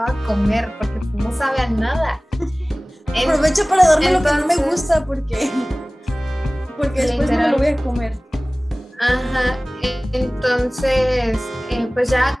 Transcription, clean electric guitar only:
0.08 0.30 C3 medium
0.45 0.57 C3 medium
0.82 0.94 C3 medium
1.02 1.13 A#2 medium
1.19 1.31 C3 medium
1.58 1.81 C3 medium
1.95 2.07 A#2 medium
2.33 2.55 C3 medium
3.08 3.30 F2 medium
3.45 3.57 F2 medium
3.83 3.95 G2 medium
4.02 4.13 G#2 medium
4.21 4.32 G2 medium
4.77 4.88 F2 medium
4.95 5.18 G#2 medium
6.08 6.31 C3 medium
6.45 6.57 C3 medium
6.83 6.95 C3 medium
7.02 7.13 A#2 medium
7.20 7.32 C3 medium
7.58 7.81 C3 medium
7.96 8.08 A#2 medium
8.34 8.56 C3 medium
9.09 9.31 F2 medium
9.47 9.58 F2 medium
9.84 9.95 G2 medium
10.04 10.15 G#2 medium
10.22 10.33 G2 medium
10.78 10.89 F2 medium
10.97 11.19 G#2 medium
12.09 12.31 C3 loud

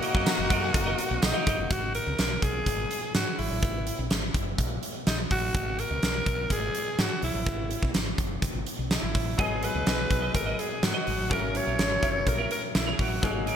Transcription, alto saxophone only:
0.00 1.19 F#4 loud
1.24 1.73 D#4 medium
1.71 1.94 F#4 medium
1.95 2.45 A#4 loud
2.43 3.14 G#4 medium
3.15 3.40 F#4 medium
3.39 4.11 E4 medium
5.07 5.18 D#4 medium
5.32 5.81 F#4 loud
5.80 6.53 A#4 loud
6.52 7.01 G#4 loud
7.00 7.23 F#4 medium
7.24 7.91 E4 medium
8.92 9.42 E4 medium
9.40 9.66 G#4 medium
9.64 10.35 B4 loud
10.35 10.61 A#4 loud
10.60 10.85 G#4 medium
10.84 11.31 F#4 medium
11.32 11.58 A#4 loud
11.56 12.29 C#5 loud
12.28 12.51 A#4 medium
12.52 12.62 A#4 medium
12.75 12.91 E4 medium
12.92 13.01 G#4 medium
13.00 13.44 F#4 medium

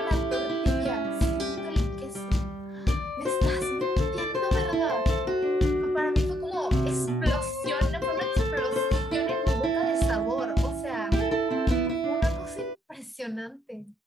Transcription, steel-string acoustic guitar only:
0.00 0.66 C#4 soft
0.00 0.30 G4 medium
0.00 0.12 A4 medium
0.12 0.63 A2 medium
0.12 0.48 E4 medium
0.31 0.67 G4 medium
0.49 1.20 E4 medium
0.67 1.18 A2 medium
0.67 0.85 C4 medium
0.85 1.70 C#4 medium
1.04 2.13 G3 soft
1.21 1.72 A2 medium
1.21 1.40 E4 soft
1.40 1.56 G4 soft
1.57 2.84 G4 soft
1.79 2.29 A2 medium
2.15 2.88 G3 soft
2.34 2.84 A2 medium
2.88 3.39 D3 medium
2.88 3.24 D5 medium
3.25 3.43 F#4 soft
3.25 3.61 C5 medium
3.43 3.94 D3 medium
3.43 3.99 F#4 soft
3.62 3.79 D5 medium
3.81 4.16 C5 medium
3.98 4.49 D3 medium
3.98 4.34 A4 medium
4.18 4.34 D5 medium
4.34 4.53 F#4 soft
4.34 4.71 C5 medium
4.52 5.03 D3 medium
4.52 5.08 A4 medium
4.73 4.89 E4 medium
4.89 5.62 C5 medium
5.07 5.58 D3 medium
5.07 5.26 A4 medium
5.27 6.52 F#4 medium
5.42 5.61 D4 soft
5.62 6.13 D3 medium
5.62 5.96 D4 soft
5.97 7.25 D4 soft
6.16 6.68 D3 medium
6.53 7.25 F#4 soft
6.71 7.07 C3 medium
7.07 7.26 B2 medium
7.26 7.78 A2 medium
7.26 7.64 C5 medium
7.64 7.83 G4 soft
7.64 7.83 C5 medium
7.82 8.33 A2 medium
7.82 8.17 G4 soft
8.02 8.20 C5 medium
8.17 8.39 G4 soft
8.21 8.38 C5 medium
8.37 8.88 A2 medium
8.37 8.92 A4 medium
8.57 8.75 C5 medium
8.72 9.45 C#4 soft
8.72 8.93 C5 medium
8.91 9.43 A2 medium
8.91 9.46 A4 medium
9.11 9.28 E4 medium
9.29 9.47 C5 medium
9.46 9.98 A2 medium
9.46 10.21 A4 medium
9.63 10.92 E4 medium
9.83 10.01 C#4 soft
10.01 10.53 A2 medium
10.01 10.37 C#4 soft
10.38 11.49 C#4 soft
10.58 11.09 A2 medium
10.93 11.11 E4 soft
11.12 11.64 A2 medium
11.12 11.31 E4 medium
11.12 11.30 A4 medium
11.31 11.50 E4 medium
11.31 11.68 A4 medium
11.50 11.68 C4 medium
11.50 11.69 E4 medium
11.69 12.19 E2 medium
11.69 11.87 B3 medium
11.69 11.88 E4 medium
11.89 12.23 E4 medium
12.04 12.75 D4 soft
12.22 12.73 E2 medium
12.22 12.57 B4 soft
12.58 12.75 B4 soft

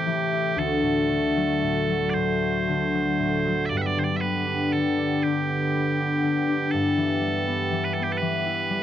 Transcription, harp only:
0.00 0.62 A2 medium
0.00 2.56 C4 medium
0.00 0.32 E4 soft
0.07 0.62 E3 medium
0.33 2.94 E4 medium
0.56 3.75 D2 medium
0.82 1.14 A2 medium
1.09 1.67 D3 soft
1.36 1.87 F#3 soft
1.62 2.14 A2 soft
1.88 2.72 F#3 medium
2.16 2.72 A2 medium
2.42 3.76 F#4 soft
2.68 3.23 D3 soft
2.95 3.44 F#3 soft
3.19 3.75 A2 soft
3.45 3.75 F#3 medium
3.70 6.72 G2 medium
3.97 4.72 D3 soft
4.22 5.74 B3 soft
4.47 4.98 D4 soft
4.73 5.24 D3 soft
4.98 5.49 D4 soft
5.25 6.22 D3 medium
5.50 5.99 D4 soft
5.75 7.46 B3 medium
6.00 6.48 D4 soft
6.23 6.78 D3 soft
6.48 8.83 D4 medium
6.74 8.83 G2 medium
6.97 7.70 E3 soft
7.21 8.69 G3 soft
7.46 7.98 B3 medium
7.71 8.20 E3 soft
7.98 8.83 B3 medium
8.22 8.83 E3 medium
8.46 8.83 E4 soft
8.70 8.83 G3 medium

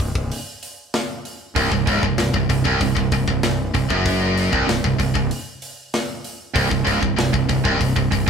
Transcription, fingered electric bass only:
0.00 0.14 C1 medium
0.15 0.30 C1 medium
1.56 1.70 C1 medium
1.72 1.86 C1 medium
1.87 2.02 C#1 medium
2.03 2.17 C1 medium
2.17 2.32 C1 medium
2.34 2.48 C1 medium
2.50 2.64 C1 medium
2.66 2.80 C1 medium
2.80 2.95 C1 medium
2.96 3.11 C1 medium
3.12 3.26 C1 medium
3.28 3.42 C1 medium
3.43 3.72 C1 medium
3.74 3.89 C1 medium
3.89 4.48 F#1 loud
4.53 4.67 C1 medium
4.68 4.83 C1 medium
4.84 4.99 C1 medium
4.99 5.14 C1 medium
5.15 5.30 C1 medium
6.55 6.70 C1 medium
6.71 6.86 C1 medium
6.87 7.02 C#1 medium
7.02 7.17 C1 medium
7.17 7.32 C1 medium
7.33 7.48 C1 medium
7.50 7.64 C1 medium
7.65 7.80 C1 loud
7.81 7.95 C1 medium
7.96 8.11 C1 medium
8.12 8.26 C1 medium

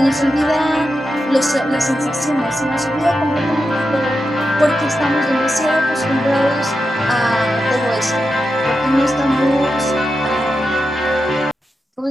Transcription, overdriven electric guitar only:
3.36 3.70 A2 medium
3.36 3.70 E3 medium
3.36 3.70 G3 medium
3.36 3.71 C4 medium
3.36 3.67 E4 medium
3.69 4.03 C4 medium
3.69 4.02 E4 medium
3.74 4.03 G3 soft
4.02 4.35 A2 loud
4.02 4.36 E3 loud
4.02 4.36 G3 loud
4.02 4.36 C4 loud
4.02 4.33 E4 medium
4.34 4.69 C4 medium
4.34 4.68 E4 medium
4.39 4.68 G3 medium
4.67 5.01 E3 medium
4.67 5.02 G3 medium
4.67 5.02 C4 medium
4.72 4.99 E4 medium
5.00 5.35 C4 medium
5.00 5.34 E4 medium
5.05 5.34 G3 soft
5.34 5.67 A2 medium
5.34 5.68 E3 medium
5.34 5.68 G3 loud
5.34 5.67 C4 medium
5.34 5.65 E4 loud
5.66 6.01 C4 medium
5.66 6.00 E4 medium
5.71 6.00 G3 soft
6.00 6.33 A2 medium
6.00 6.34 E3 medium
6.00 6.34 G3 medium
6.00 6.34 C4 medium
6.00 6.31 E4 loud
6.33 6.67 C4 medium
6.33 6.66 E4 medium
6.37 6.66 G3 soft
6.65 6.99 A2 medium
6.65 7.00 E3 medium
6.65 7.00 G3 medium
6.65 6.99 C4 loud
6.65 6.97 E4 loud
6.98 7.33 C4 medium
6.98 7.32 E4 medium
7.03 7.32 G3 soft
7.31 7.65 E3 medium
7.31 7.66 G3 medium
7.31 7.66 C4 medium
7.36 7.63 E4 medium
7.64 7.99 C4 medium
7.64 7.98 E4 medium
7.69 7.98 G3 medium
7.98 8.31 A2 medium
7.98 8.32 E3 loud
7.98 8.32 G3 medium
7.98 8.32 C4 medium
7.98 8.29 E4 loud
8.31 8.65 C4 medium
8.31 8.64 E4 medium
8.35 8.65 G3 soft
8.64 8.97 D3 medium
8.64 8.98 A3 medium
8.64 8.97 C4 medium
8.64 8.94 F#4 medium
8.96 9.31 C4 medium
8.96 9.30 F#4 medium
9.01 9.30 A3 soft
9.29 9.63 D3 loud
9.29 9.64 A3 medium
9.29 9.63 C4 loud
9.29 9.61 F#4 loud
9.62 9.97 C4 medium
9.62 9.96 F#4 medium
9.67 9.95 A3 soft
9.95 10.29 D3 medium
9.95 10.30 A3 medium
9.95 10.30 C4 medium
10.00 10.27 F#4 medium
10.28 10.63 C4 medium
10.28 10.62 F#4 medium
10.33 10.62 A3 medium
10.62 10.95 D3 medium
10.62 10.96 A3 loud
10.62 10.95 C4 medium
10.62 10.93 F#4 medium
10.94 11.29 C4 soft
10.94 11.28 F#4 medium
10.99 11.28 A3 soft
11.28 11.51 D3 medium
11.28 11.51 A3 medium
11.28 11.51 C4 medium
11.28 11.51 F#4 medium

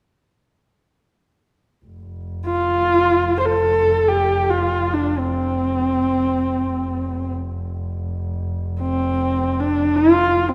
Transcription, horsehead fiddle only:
2.46 3.35 F4 medium
3.39 3.47 C5 medium
3.46 4.10 A4 medium
4.08 4.51 G4 medium
4.50 4.95 F4 medium
4.93 5.19 D4 medium
5.18 7.34 C4 medium
8.81 9.61 C4 medium
9.60 9.97 D4 medium
9.96 10.50 F4 medium
10.49 10.54 C4 medium

